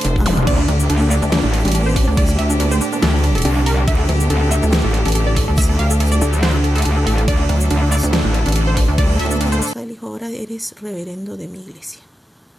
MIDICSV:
0, 0, Header, 1, 7, 480
1, 0, Start_track
1, 0, Tempo, 425532
1, 531, Time_signature, 4, 2, 24, 8
1, 10979, End_track
2, 0, Start_track
2, 0, Title_t, "Synth pluck"
2, 0, Program_c, 0, 84
2, 531, Note_on_c, 0, 74, 104
2, 637, Note_off_c, 0, 74, 0
2, 661, Note_on_c, 0, 62, 65
2, 751, Note_off_c, 0, 62, 0
2, 772, Note_on_c, 0, 62, 68
2, 877, Note_off_c, 0, 62, 0
2, 1011, Note_on_c, 0, 62, 66
2, 1117, Note_off_c, 0, 62, 0
2, 1140, Note_on_c, 0, 62, 63
2, 1231, Note_off_c, 0, 62, 0
2, 1251, Note_on_c, 0, 74, 97
2, 1357, Note_off_c, 0, 74, 0
2, 1382, Note_on_c, 0, 62, 61
2, 1471, Note_off_c, 0, 62, 0
2, 1491, Note_on_c, 0, 62, 65
2, 1597, Note_off_c, 0, 62, 0
2, 1620, Note_on_c, 0, 62, 65
2, 1710, Note_off_c, 0, 62, 0
2, 1861, Note_on_c, 0, 62, 65
2, 1951, Note_off_c, 0, 62, 0
2, 1970, Note_on_c, 0, 62, 64
2, 2076, Note_off_c, 0, 62, 0
2, 2100, Note_on_c, 0, 72, 94
2, 2191, Note_off_c, 0, 72, 0
2, 2211, Note_on_c, 0, 62, 69
2, 2317, Note_off_c, 0, 62, 0
2, 2340, Note_on_c, 0, 62, 71
2, 2431, Note_off_c, 0, 62, 0
2, 2450, Note_on_c, 0, 74, 92
2, 2557, Note_off_c, 0, 74, 0
2, 2580, Note_on_c, 0, 62, 62
2, 2670, Note_off_c, 0, 62, 0
2, 2690, Note_on_c, 0, 76, 98
2, 2797, Note_off_c, 0, 76, 0
2, 2819, Note_on_c, 0, 62, 64
2, 2910, Note_off_c, 0, 62, 0
2, 2931, Note_on_c, 0, 62, 65
2, 3037, Note_off_c, 0, 62, 0
2, 3060, Note_on_c, 0, 72, 92
2, 3151, Note_off_c, 0, 72, 0
2, 3171, Note_on_c, 0, 62, 66
2, 3277, Note_off_c, 0, 62, 0
2, 3300, Note_on_c, 0, 62, 64
2, 3391, Note_off_c, 0, 62, 0
2, 3410, Note_on_c, 0, 69, 93
2, 3517, Note_off_c, 0, 69, 0
2, 3540, Note_on_c, 0, 62, 63
2, 3631, Note_off_c, 0, 62, 0
2, 3651, Note_on_c, 0, 62, 64
2, 3757, Note_off_c, 0, 62, 0
2, 3781, Note_on_c, 0, 69, 95
2, 3871, Note_off_c, 0, 69, 0
2, 3891, Note_on_c, 0, 62, 62
2, 3997, Note_off_c, 0, 62, 0
2, 4021, Note_on_c, 0, 62, 67
2, 4111, Note_off_c, 0, 62, 0
2, 4130, Note_on_c, 0, 70, 95
2, 4237, Note_off_c, 0, 70, 0
2, 4261, Note_on_c, 0, 62, 68
2, 4351, Note_off_c, 0, 62, 0
2, 4371, Note_on_c, 0, 76, 99
2, 4477, Note_off_c, 0, 76, 0
2, 4502, Note_on_c, 0, 69, 60
2, 4592, Note_off_c, 0, 69, 0
2, 4613, Note_on_c, 0, 69, 65
2, 4718, Note_off_c, 0, 69, 0
2, 4852, Note_on_c, 0, 69, 66
2, 4958, Note_off_c, 0, 69, 0
2, 4982, Note_on_c, 0, 69, 59
2, 5071, Note_off_c, 0, 69, 0
2, 5092, Note_on_c, 0, 76, 101
2, 5197, Note_off_c, 0, 76, 0
2, 5221, Note_on_c, 0, 69, 66
2, 5311, Note_off_c, 0, 69, 0
2, 5332, Note_on_c, 0, 69, 66
2, 5438, Note_off_c, 0, 69, 0
2, 5461, Note_on_c, 0, 69, 64
2, 5551, Note_off_c, 0, 69, 0
2, 5702, Note_on_c, 0, 69, 70
2, 5792, Note_off_c, 0, 69, 0
2, 5812, Note_on_c, 0, 69, 64
2, 5917, Note_off_c, 0, 69, 0
2, 5942, Note_on_c, 0, 74, 94
2, 6031, Note_off_c, 0, 74, 0
2, 6052, Note_on_c, 0, 69, 66
2, 6158, Note_off_c, 0, 69, 0
2, 6182, Note_on_c, 0, 69, 73
2, 6271, Note_off_c, 0, 69, 0
2, 6292, Note_on_c, 0, 76, 95
2, 6397, Note_off_c, 0, 76, 0
2, 6422, Note_on_c, 0, 69, 65
2, 6512, Note_off_c, 0, 69, 0
2, 6532, Note_on_c, 0, 77, 104
2, 6638, Note_off_c, 0, 77, 0
2, 6662, Note_on_c, 0, 69, 61
2, 6752, Note_off_c, 0, 69, 0
2, 6772, Note_on_c, 0, 69, 65
2, 6878, Note_off_c, 0, 69, 0
2, 6901, Note_on_c, 0, 74, 94
2, 6991, Note_off_c, 0, 74, 0
2, 7011, Note_on_c, 0, 69, 69
2, 7117, Note_off_c, 0, 69, 0
2, 7141, Note_on_c, 0, 69, 61
2, 7231, Note_off_c, 0, 69, 0
2, 7250, Note_on_c, 0, 72, 93
2, 7356, Note_off_c, 0, 72, 0
2, 7381, Note_on_c, 0, 69, 61
2, 7471, Note_off_c, 0, 69, 0
2, 7490, Note_on_c, 0, 69, 66
2, 7597, Note_off_c, 0, 69, 0
2, 7621, Note_on_c, 0, 69, 94
2, 7711, Note_off_c, 0, 69, 0
2, 7731, Note_on_c, 0, 69, 64
2, 7837, Note_off_c, 0, 69, 0
2, 7861, Note_on_c, 0, 69, 63
2, 7951, Note_off_c, 0, 69, 0
2, 7971, Note_on_c, 0, 69, 91
2, 8077, Note_off_c, 0, 69, 0
2, 8101, Note_on_c, 0, 69, 69
2, 8191, Note_off_c, 0, 69, 0
2, 8212, Note_on_c, 0, 74, 104
2, 8318, Note_off_c, 0, 74, 0
2, 8341, Note_on_c, 0, 62, 65
2, 8431, Note_off_c, 0, 62, 0
2, 8451, Note_on_c, 0, 62, 66
2, 8557, Note_off_c, 0, 62, 0
2, 8692, Note_on_c, 0, 62, 64
2, 8797, Note_off_c, 0, 62, 0
2, 8821, Note_on_c, 0, 62, 64
2, 8911, Note_off_c, 0, 62, 0
2, 8931, Note_on_c, 0, 74, 99
2, 9037, Note_off_c, 0, 74, 0
2, 9061, Note_on_c, 0, 62, 62
2, 9151, Note_off_c, 0, 62, 0
2, 9172, Note_on_c, 0, 62, 63
2, 9278, Note_off_c, 0, 62, 0
2, 9302, Note_on_c, 0, 62, 63
2, 9392, Note_off_c, 0, 62, 0
2, 9542, Note_on_c, 0, 62, 65
2, 9631, Note_off_c, 0, 62, 0
2, 9651, Note_on_c, 0, 62, 66
2, 9757, Note_off_c, 0, 62, 0
2, 9782, Note_on_c, 0, 72, 94
2, 9871, Note_off_c, 0, 72, 0
2, 9891, Note_on_c, 0, 62, 63
2, 9997, Note_off_c, 0, 62, 0
2, 10020, Note_on_c, 0, 62, 69
2, 10111, Note_off_c, 0, 62, 0
2, 10130, Note_on_c, 0, 74, 94
2, 10237, Note_off_c, 0, 74, 0
2, 10260, Note_on_c, 0, 62, 66
2, 10351, Note_off_c, 0, 62, 0
2, 10371, Note_on_c, 0, 76, 99
2, 10477, Note_off_c, 0, 76, 0
2, 10501, Note_on_c, 0, 62, 62
2, 10591, Note_off_c, 0, 62, 0
2, 10612, Note_on_c, 0, 62, 64
2, 10718, Note_off_c, 0, 62, 0
2, 10741, Note_on_c, 0, 72, 87
2, 10831, Note_off_c, 0, 72, 0
2, 10851, Note_on_c, 0, 62, 68
2, 10957, Note_off_c, 0, 62, 0
2, 10979, End_track
3, 0, Start_track
3, 0, Title_t, "String section"
3, 0, Program_c, 1, 48
3, 0, Note_on_c, 1, 45, 78
3, 0, Note_on_c, 1, 50, 71
3, 0, Note_on_c, 1, 62, 71
3, 0, Note_on_c, 1, 72, 87
3, 511, Note_off_c, 1, 72, 0
3, 531, Note_on_c, 1, 67, 86
3, 8192, Note_off_c, 1, 67, 0
3, 8211, Note_on_c, 1, 69, 88
3, 10979, Note_off_c, 1, 45, 0
3, 10979, Note_off_c, 1, 50, 0
3, 10979, Note_off_c, 1, 62, 0
3, 10979, Note_off_c, 1, 69, 0
3, 10979, End_track
4, 0, Start_track
4, 0, Title_t, "Wobble bass"
4, 0, Program_c, 2, 39
4, 50, Note_on_c, 2, 29, 108
4, 273, Note_off_c, 2, 29, 0
4, 770, Note_on_c, 2, 38, 96
4, 993, Note_off_c, 2, 38, 0
4, 1380, Note_on_c, 2, 38, 95
4, 1600, Note_off_c, 2, 38, 0
4, 1861, Note_on_c, 2, 33, 95
4, 2320, Note_off_c, 2, 33, 0
4, 2340, Note_on_c, 2, 38, 104
4, 2673, Note_off_c, 2, 38, 0
4, 2691, Note_on_c, 2, 38, 98
4, 3154, Note_off_c, 2, 38, 0
4, 3412, Note_on_c, 2, 38, 101
4, 3874, Note_off_c, 2, 38, 0
4, 4611, Note_on_c, 2, 38, 95
4, 4833, Note_off_c, 2, 38, 0
4, 5221, Note_on_c, 2, 38, 99
4, 5440, Note_off_c, 2, 38, 0
4, 5701, Note_on_c, 2, 33, 97
4, 6160, Note_off_c, 2, 33, 0
4, 6181, Note_on_c, 2, 38, 94
4, 6514, Note_off_c, 2, 38, 0
4, 6531, Note_on_c, 2, 38, 94
4, 6993, Note_off_c, 2, 38, 0
4, 8451, Note_on_c, 2, 38, 97
4, 8674, Note_off_c, 2, 38, 0
4, 9060, Note_on_c, 2, 38, 93
4, 9280, Note_off_c, 2, 38, 0
4, 9540, Note_on_c, 2, 33, 99
4, 10000, Note_off_c, 2, 33, 0
4, 10021, Note_on_c, 2, 38, 105
4, 10354, Note_off_c, 2, 38, 0
4, 10370, Note_on_c, 2, 38, 97
4, 10833, Note_off_c, 2, 38, 0
4, 10979, End_track
5, 0, Start_track
5, 0, Title_t, "Wobble bass"
5, 0, Program_c, 3, 39
5, 292, Note_on_c, 3, 28, 97
5, 514, Note_off_c, 3, 28, 0
5, 531, Note_on_c, 3, 38, 101
5, 754, Note_off_c, 3, 38, 0
5, 1012, Note_on_c, 3, 38, 96
5, 1360, Note_off_c, 3, 38, 0
5, 1621, Note_on_c, 3, 33, 97
5, 1840, Note_off_c, 3, 33, 0
5, 3892, Note_on_c, 3, 36, 97
5, 4354, Note_off_c, 3, 36, 0
5, 4372, Note_on_c, 3, 38, 103
5, 4594, Note_off_c, 3, 38, 0
5, 4852, Note_on_c, 3, 38, 97
5, 5201, Note_off_c, 3, 38, 0
5, 5462, Note_on_c, 3, 33, 102
5, 5681, Note_off_c, 3, 33, 0
5, 7013, Note_on_c, 3, 38, 99
5, 7714, Note_off_c, 3, 38, 0
5, 7731, Note_on_c, 3, 38, 99
5, 7954, Note_off_c, 3, 38, 0
5, 7971, Note_on_c, 3, 33, 97
5, 8194, Note_off_c, 3, 33, 0
5, 8212, Note_on_c, 3, 38, 97
5, 8434, Note_off_c, 3, 38, 0
5, 8692, Note_on_c, 3, 38, 92
5, 9041, Note_off_c, 3, 38, 0
5, 9300, Note_on_c, 3, 33, 100
5, 9520, Note_off_c, 3, 33, 0
5, 10979, End_track
6, 0, Start_track
6, 0, Title_t, "Zap"
6, 0, Program_c, 4, 103
6, 291, Note_on_c, 4, 60, 65
6, 421, Note_off_c, 4, 60, 0
6, 10979, End_track
7, 0, Start_track
7, 0, Title_t, "Drums"
7, 15, Note_on_c, 9, 42, 82
7, 52, Note_off_c, 9, 42, 0
7, 52, Note_on_c, 9, 42, 79
7, 164, Note_off_c, 9, 42, 0
7, 181, Note_on_c, 9, 36, 61
7, 291, Note_on_c, 9, 46, 102
7, 291, Note_on_c, 9, 48, 64
7, 294, Note_off_c, 9, 36, 0
7, 404, Note_off_c, 9, 46, 0
7, 404, Note_off_c, 9, 48, 0
7, 421, Note_on_c, 9, 42, 40
7, 421, Note_on_c, 9, 47, 71
7, 531, Note_on_c, 9, 36, 116
7, 532, Note_off_c, 9, 42, 0
7, 532, Note_on_c, 9, 42, 81
7, 532, Note_on_c, 9, 49, 73
7, 532, Note_on_c, 9, 57, 62
7, 534, Note_off_c, 9, 47, 0
7, 644, Note_off_c, 9, 36, 0
7, 645, Note_off_c, 9, 42, 0
7, 645, Note_off_c, 9, 49, 0
7, 645, Note_off_c, 9, 57, 0
7, 771, Note_on_c, 9, 42, 53
7, 884, Note_off_c, 9, 42, 0
7, 901, Note_on_c, 9, 82, 80
7, 1011, Note_on_c, 9, 42, 84
7, 1011, Note_on_c, 9, 57, 45
7, 1014, Note_off_c, 9, 82, 0
7, 1124, Note_off_c, 9, 42, 0
7, 1124, Note_off_c, 9, 57, 0
7, 1251, Note_on_c, 9, 82, 73
7, 1364, Note_off_c, 9, 82, 0
7, 1381, Note_on_c, 9, 82, 49
7, 1491, Note_on_c, 9, 38, 116
7, 1491, Note_on_c, 9, 42, 80
7, 1491, Note_on_c, 9, 57, 66
7, 1494, Note_off_c, 9, 82, 0
7, 1604, Note_off_c, 9, 38, 0
7, 1604, Note_off_c, 9, 42, 0
7, 1604, Note_off_c, 9, 57, 0
7, 1732, Note_on_c, 9, 42, 56
7, 1845, Note_off_c, 9, 42, 0
7, 1862, Note_on_c, 9, 42, 53
7, 1892, Note_off_c, 9, 42, 0
7, 1892, Note_on_c, 9, 42, 67
7, 1935, Note_off_c, 9, 42, 0
7, 1935, Note_on_c, 9, 42, 83
7, 1972, Note_off_c, 9, 42, 0
7, 1972, Note_on_c, 9, 42, 84
7, 1972, Note_on_c, 9, 57, 45
7, 2085, Note_off_c, 9, 42, 0
7, 2085, Note_off_c, 9, 57, 0
7, 2212, Note_on_c, 9, 36, 61
7, 2212, Note_on_c, 9, 46, 98
7, 2325, Note_off_c, 9, 36, 0
7, 2325, Note_off_c, 9, 46, 0
7, 2452, Note_on_c, 9, 36, 121
7, 2452, Note_on_c, 9, 42, 84
7, 2452, Note_on_c, 9, 57, 62
7, 2565, Note_off_c, 9, 36, 0
7, 2565, Note_off_c, 9, 42, 0
7, 2565, Note_off_c, 9, 57, 0
7, 2692, Note_on_c, 9, 42, 55
7, 2805, Note_off_c, 9, 42, 0
7, 2821, Note_on_c, 9, 82, 79
7, 2932, Note_on_c, 9, 42, 85
7, 2932, Note_on_c, 9, 57, 46
7, 2934, Note_off_c, 9, 82, 0
7, 3045, Note_off_c, 9, 42, 0
7, 3045, Note_off_c, 9, 57, 0
7, 3062, Note_on_c, 9, 82, 58
7, 3172, Note_off_c, 9, 82, 0
7, 3172, Note_on_c, 9, 82, 75
7, 3285, Note_off_c, 9, 82, 0
7, 3302, Note_on_c, 9, 82, 50
7, 3412, Note_on_c, 9, 38, 127
7, 3412, Note_on_c, 9, 42, 84
7, 3412, Note_on_c, 9, 57, 62
7, 3415, Note_off_c, 9, 82, 0
7, 3525, Note_off_c, 9, 38, 0
7, 3525, Note_off_c, 9, 42, 0
7, 3525, Note_off_c, 9, 57, 0
7, 3652, Note_on_c, 9, 42, 56
7, 3765, Note_off_c, 9, 42, 0
7, 3781, Note_on_c, 9, 42, 52
7, 3812, Note_off_c, 9, 42, 0
7, 3812, Note_on_c, 9, 42, 65
7, 3855, Note_off_c, 9, 42, 0
7, 3855, Note_on_c, 9, 42, 89
7, 3892, Note_off_c, 9, 42, 0
7, 3892, Note_on_c, 9, 42, 84
7, 3892, Note_on_c, 9, 57, 44
7, 4005, Note_off_c, 9, 42, 0
7, 4005, Note_off_c, 9, 57, 0
7, 4132, Note_on_c, 9, 46, 94
7, 4245, Note_off_c, 9, 46, 0
7, 4372, Note_on_c, 9, 36, 121
7, 4372, Note_on_c, 9, 42, 82
7, 4372, Note_on_c, 9, 57, 58
7, 4485, Note_off_c, 9, 36, 0
7, 4485, Note_off_c, 9, 42, 0
7, 4485, Note_off_c, 9, 57, 0
7, 4612, Note_on_c, 9, 42, 55
7, 4725, Note_off_c, 9, 42, 0
7, 4742, Note_on_c, 9, 82, 82
7, 4852, Note_on_c, 9, 42, 81
7, 4852, Note_on_c, 9, 57, 44
7, 4854, Note_off_c, 9, 82, 0
7, 4964, Note_off_c, 9, 42, 0
7, 4964, Note_off_c, 9, 57, 0
7, 5092, Note_on_c, 9, 82, 80
7, 5205, Note_off_c, 9, 82, 0
7, 5222, Note_on_c, 9, 82, 54
7, 5332, Note_on_c, 9, 38, 127
7, 5332, Note_on_c, 9, 42, 85
7, 5332, Note_on_c, 9, 57, 59
7, 5335, Note_off_c, 9, 82, 0
7, 5445, Note_off_c, 9, 38, 0
7, 5445, Note_off_c, 9, 42, 0
7, 5445, Note_off_c, 9, 57, 0
7, 5572, Note_on_c, 9, 42, 53
7, 5685, Note_off_c, 9, 42, 0
7, 5702, Note_on_c, 9, 42, 53
7, 5732, Note_off_c, 9, 42, 0
7, 5732, Note_on_c, 9, 42, 70
7, 5775, Note_off_c, 9, 42, 0
7, 5775, Note_on_c, 9, 42, 83
7, 5812, Note_off_c, 9, 42, 0
7, 5812, Note_on_c, 9, 42, 87
7, 5812, Note_on_c, 9, 57, 44
7, 5925, Note_off_c, 9, 42, 0
7, 5925, Note_off_c, 9, 57, 0
7, 6051, Note_on_c, 9, 46, 98
7, 6052, Note_on_c, 9, 36, 69
7, 6164, Note_off_c, 9, 46, 0
7, 6165, Note_off_c, 9, 36, 0
7, 6291, Note_on_c, 9, 42, 78
7, 6291, Note_on_c, 9, 57, 61
7, 6292, Note_on_c, 9, 36, 121
7, 6404, Note_off_c, 9, 42, 0
7, 6404, Note_off_c, 9, 57, 0
7, 6405, Note_off_c, 9, 36, 0
7, 6531, Note_on_c, 9, 42, 51
7, 6644, Note_off_c, 9, 42, 0
7, 6661, Note_on_c, 9, 82, 82
7, 6771, Note_on_c, 9, 42, 81
7, 6771, Note_on_c, 9, 57, 44
7, 6774, Note_off_c, 9, 82, 0
7, 6884, Note_off_c, 9, 42, 0
7, 6884, Note_off_c, 9, 57, 0
7, 6901, Note_on_c, 9, 82, 63
7, 7011, Note_off_c, 9, 82, 0
7, 7011, Note_on_c, 9, 82, 81
7, 7124, Note_off_c, 9, 82, 0
7, 7141, Note_on_c, 9, 82, 54
7, 7251, Note_on_c, 9, 38, 123
7, 7251, Note_on_c, 9, 42, 76
7, 7251, Note_on_c, 9, 57, 61
7, 7254, Note_off_c, 9, 82, 0
7, 7364, Note_off_c, 9, 38, 0
7, 7364, Note_off_c, 9, 42, 0
7, 7364, Note_off_c, 9, 57, 0
7, 7491, Note_on_c, 9, 42, 49
7, 7604, Note_off_c, 9, 42, 0
7, 7621, Note_on_c, 9, 42, 47
7, 7651, Note_off_c, 9, 42, 0
7, 7651, Note_on_c, 9, 42, 63
7, 7694, Note_off_c, 9, 42, 0
7, 7694, Note_on_c, 9, 42, 80
7, 7732, Note_off_c, 9, 42, 0
7, 7732, Note_on_c, 9, 42, 80
7, 7732, Note_on_c, 9, 57, 46
7, 7844, Note_off_c, 9, 42, 0
7, 7844, Note_off_c, 9, 57, 0
7, 7971, Note_on_c, 9, 46, 89
7, 8084, Note_off_c, 9, 46, 0
7, 8101, Note_on_c, 9, 42, 37
7, 8211, Note_off_c, 9, 42, 0
7, 8211, Note_on_c, 9, 42, 77
7, 8211, Note_on_c, 9, 57, 65
7, 8212, Note_on_c, 9, 36, 116
7, 8324, Note_off_c, 9, 42, 0
7, 8324, Note_off_c, 9, 57, 0
7, 8325, Note_off_c, 9, 36, 0
7, 8451, Note_on_c, 9, 42, 52
7, 8564, Note_off_c, 9, 42, 0
7, 8581, Note_on_c, 9, 82, 89
7, 8692, Note_on_c, 9, 42, 77
7, 8692, Note_on_c, 9, 57, 46
7, 8694, Note_off_c, 9, 82, 0
7, 8804, Note_off_c, 9, 42, 0
7, 8804, Note_off_c, 9, 57, 0
7, 8931, Note_on_c, 9, 82, 82
7, 9044, Note_off_c, 9, 82, 0
7, 9061, Note_on_c, 9, 82, 55
7, 9172, Note_on_c, 9, 38, 124
7, 9172, Note_on_c, 9, 42, 77
7, 9172, Note_on_c, 9, 57, 63
7, 9174, Note_off_c, 9, 82, 0
7, 9284, Note_off_c, 9, 38, 0
7, 9284, Note_off_c, 9, 42, 0
7, 9284, Note_off_c, 9, 57, 0
7, 9411, Note_on_c, 9, 42, 51
7, 9524, Note_off_c, 9, 42, 0
7, 9541, Note_on_c, 9, 42, 46
7, 9571, Note_off_c, 9, 42, 0
7, 9571, Note_on_c, 9, 42, 62
7, 9614, Note_off_c, 9, 42, 0
7, 9614, Note_on_c, 9, 42, 81
7, 9652, Note_off_c, 9, 42, 0
7, 9652, Note_on_c, 9, 42, 77
7, 9652, Note_on_c, 9, 57, 47
7, 9764, Note_off_c, 9, 42, 0
7, 9764, Note_off_c, 9, 57, 0
7, 9891, Note_on_c, 9, 36, 62
7, 9891, Note_on_c, 9, 46, 94
7, 10004, Note_off_c, 9, 36, 0
7, 10004, Note_off_c, 9, 46, 0
7, 10131, Note_on_c, 9, 36, 111
7, 10131, Note_on_c, 9, 42, 77
7, 10131, Note_on_c, 9, 57, 64
7, 10244, Note_off_c, 9, 36, 0
7, 10244, Note_off_c, 9, 42, 0
7, 10244, Note_off_c, 9, 57, 0
7, 10372, Note_on_c, 9, 42, 50
7, 10484, Note_off_c, 9, 42, 0
7, 10501, Note_on_c, 9, 82, 89
7, 10611, Note_on_c, 9, 42, 78
7, 10611, Note_on_c, 9, 57, 48
7, 10614, Note_off_c, 9, 82, 0
7, 10724, Note_off_c, 9, 42, 0
7, 10724, Note_off_c, 9, 57, 0
7, 10741, Note_on_c, 9, 82, 61
7, 10851, Note_off_c, 9, 82, 0
7, 10851, Note_on_c, 9, 82, 83
7, 10964, Note_off_c, 9, 82, 0
7, 10979, End_track
0, 0, End_of_file